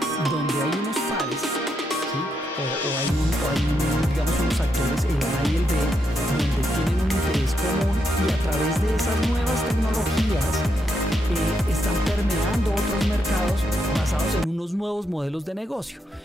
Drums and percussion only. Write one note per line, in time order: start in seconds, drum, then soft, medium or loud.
0.02 snare medium
0.02 open hi-hat loud
0.14 closed hi-hat soft
0.25 kick loud
0.25 snare medium
0.25 closed hi-hat medium
0.49 snare medium
0.49 open hi-hat loud
0.61 closed hi-hat medium
0.72 kick loud
0.72 snare medium
0.72 closed hi-hat medium
0.84 closed hi-hat soft
0.96 snare medium
0.96 open hi-hat loud
1.08 closed hi-hat medium
1.20 kick loud
1.20 snare medium
1.20 closed hi-hat medium
1.31 snare medium
1.43 snare medium
1.43 open hi-hat loud
1.55 snare medium
1.67 kick loud
1.67 snare medium
1.67 closed hi-hat medium
1.79 snare medium
1.79 closed hi-hat soft
1.91 snare loud
1.91 open hi-hat loud
2.02 snare medium
2.02 closed hi-hat soft
2.73 high tom medium
2.85 mid tom medium
2.97 mid tom medium
3.09 kick loud
3.09 closed hi-hat medium
3.09 crash loud
3.09 shaker soft
3.21 closed hi-hat soft
3.21 shaker soft
3.32 finger snap medium
3.32 open hi-hat loud
3.32 shaker medium
3.44 closed hi-hat medium
3.44 shaker soft
3.56 kick loud
3.56 snare loud
3.56 closed hi-hat medium
3.56 shaker soft
3.68 shaker soft
3.80 open hi-hat loud
3.80 shaker medium
3.91 closed hi-hat medium
3.91 shaker soft
4.03 kick loud
4.03 closed hi-hat medium
4.03 shaker soft
4.15 closed hi-hat soft
4.15 shaker soft
4.27 open hi-hat loud
4.27 shaker medium
4.39 closed hi-hat medium
4.39 shaker soft
4.50 kick loud
4.50 snare loud
4.50 closed hi-hat medium
4.50 shaker soft
4.62 closed hi-hat soft
4.62 shaker soft
4.74 open hi-hat loud
4.74 shaker medium
4.86 closed hi-hat medium
4.86 shaker soft
4.98 kick loud
4.98 closed hi-hat medium
4.98 shaker soft
5.10 closed hi-hat soft
5.10 shaker soft
5.21 finger snap medium
5.21 open hi-hat loud
5.21 shaker medium
5.33 closed hi-hat medium
5.33 shaker soft
5.45 kick loud
5.45 snare loud
5.45 closed hi-hat medium
5.45 shaker soft
5.57 closed hi-hat soft
5.57 shaker soft
5.69 open hi-hat loud
5.69 shaker medium
5.80 closed hi-hat medium
5.80 shaker soft
5.92 kick loud
5.92 closed hi-hat medium
5.92 shaker soft
6.04 closed hi-hat soft
6.04 shaker soft
6.16 open hi-hat loud
6.16 shaker medium
6.28 closed hi-hat medium
6.28 shaker soft
6.39 kick loud
6.39 snare loud
6.39 closed hi-hat medium
6.39 shaker soft
6.51 snare soft
6.51 closed hi-hat soft
6.51 shaker soft
6.63 open hi-hat loud
6.63 shaker medium
6.75 closed hi-hat medium
6.75 shaker soft
6.87 kick loud
6.87 closed hi-hat medium
6.87 shaker soft
6.99 closed hi-hat soft
6.99 shaker soft
7.10 finger snap medium
7.10 open hi-hat loud
7.10 shaker medium
7.22 closed hi-hat medium
7.22 shaker soft
7.34 kick loud
7.34 snare loud
7.34 closed hi-hat medium
7.34 shaker soft
7.46 shaker soft
7.58 open hi-hat loud
7.58 shaker medium
7.69 closed hi-hat medium
7.69 shaker soft
7.81 kick loud
7.81 closed hi-hat medium
7.81 shaker soft
7.93 closed hi-hat soft
7.93 shaker soft
8.05 open hi-hat loud
8.05 shaker medium
8.17 closed hi-hat medium
8.17 shaker soft
8.28 kick loud
8.28 snare loud
8.28 closed hi-hat medium
8.28 shaker soft
8.40 closed hi-hat soft
8.40 shaker soft
8.52 open hi-hat loud
8.52 shaker medium
8.64 closed hi-hat medium
8.64 shaker soft
8.76 kick loud
8.76 closed hi-hat medium
8.76 shaker soft
8.88 closed hi-hat soft
8.88 shaker soft
8.99 finger snap medium
8.99 open hi-hat loud
8.99 shaker medium
9.11 closed hi-hat soft
9.11 shaker soft
9.23 kick loud
9.23 snare loud
9.23 closed hi-hat medium
9.23 shaker soft
9.35 closed hi-hat soft
9.35 shaker soft
9.47 open hi-hat loud
9.47 shaker medium
9.58 closed hi-hat soft
9.58 shaker soft
9.70 kick loud
9.70 closed hi-hat medium
9.70 shaker soft
9.82 closed hi-hat soft
9.82 shaker soft
9.94 open hi-hat loud
9.94 shaker medium
10.06 closed hi-hat medium
10.06 shaker soft
10.17 kick loud
10.17 snare loud
10.17 closed hi-hat medium
10.17 shaker soft
10.29 snare soft
10.29 closed hi-hat soft
10.29 shaker soft
10.41 open hi-hat loud
10.41 shaker medium
10.53 closed hi-hat soft
10.53 shaker soft
10.65 kick loud
10.65 closed hi-hat medium
10.65 shaker soft
10.76 closed hi-hat soft
10.76 shaker soft
10.88 finger snap medium
10.88 open hi-hat loud
10.88 shaker medium
11.00 closed hi-hat medium
11.00 shaker soft
11.12 kick loud
11.12 snare loud
11.12 closed hi-hat medium
11.12 shaker soft
11.24 shaker soft
11.36 open hi-hat loud
11.36 shaker medium
11.47 closed hi-hat soft
11.47 shaker soft
11.59 kick loud
11.59 closed hi-hat medium
11.59 shaker soft
11.71 closed hi-hat soft
11.71 shaker soft
11.83 open hi-hat loud
11.83 shaker medium
11.95 closed hi-hat soft
11.95 shaker soft
12.06 kick loud
12.06 snare loud
12.06 closed hi-hat medium
12.06 shaker soft
12.18 closed hi-hat soft
12.18 shaker soft
12.30 open hi-hat loud
12.30 shaker medium
12.42 closed hi-hat soft
12.42 shaker soft
12.54 kick loud
12.54 closed hi-hat medium
12.54 shaker soft
12.65 closed hi-hat soft
12.65 shaker soft
12.77 finger snap medium
12.77 open hi-hat loud
12.77 shaker medium
12.89 closed hi-hat medium
12.89 shaker soft
13.01 kick loud
13.01 snare loud
13.01 closed hi-hat medium
13.01 shaker soft
13.13 closed hi-hat soft
13.13 shaker soft
13.24 open hi-hat loud
13.24 shaker medium
13.36 closed hi-hat medium
13.36 shaker soft
13.48 kick loud
13.48 closed hi-hat medium
13.48 shaker soft
13.60 closed hi-hat soft
13.60 shaker soft
13.72 open hi-hat loud
13.72 shaker medium
13.84 closed hi-hat medium
13.84 shaker soft
13.95 kick loud
13.95 snare loud
13.95 closed hi-hat medium
13.95 shaker soft
14.07 snare soft
14.07 closed hi-hat soft
14.07 shaker soft
14.19 open hi-hat loud
14.19 shaker medium
14.31 closed hi-hat medium
14.31 shaker soft